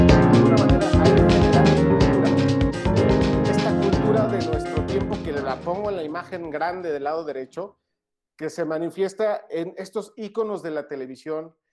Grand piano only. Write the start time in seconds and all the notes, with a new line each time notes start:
0.09 A#1
0.33 A#2
0.94 F2
1.05 F1
1.17 F2
1.53 D#2
1.90 C2
2.01 A#1
2.14 A#1
2.25 G#1
2.73 A#1
2.85 G#1
2.97 F1
3.09 C2
3.33 F1
3.69 F2
3.93 A#1
4.17 A#2
4.77 F2
4.89 F1
5.00 F2
5.37 D#2
5.73 C2
5.85 A#1
5.97 A#1
6.09 G#1
6.57 A#1
6.68 G#1
6.81 F1
6.93 C2
7.17 F1
7.53 F2